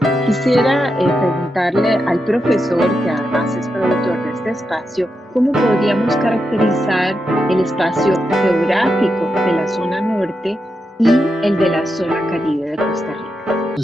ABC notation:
X:1
M:4/4
L:1/16
Q:"Swing 16ths" 1/4=87
K:D
V:1 name="Grand piano"
[C,B,Ge]3 [C,B,GA]3 [C,B,G_e]2 z2 [=C,_B,=E^cd]4 [=C,B,Ed]2 | [B,,A,Dc]3 [B,,A,Dc]3 [B,,A,DBc]6- [B,,A,DBc] z3 | [D,A,=CEFB]3 [D,A,CEFd]3 [D,A,CE=F^F=c]4 [D,A,CEF^GA]4 [D,A,CEFc]2 | [G,FAB]3 [G,FAB]3 [G,FAB]6- [G,FAB] z3 |
[E,EGd]3 [E,EGd]3 [E,EGA]2 z2 [A,G_Bc]4 [A,GBc]2 |]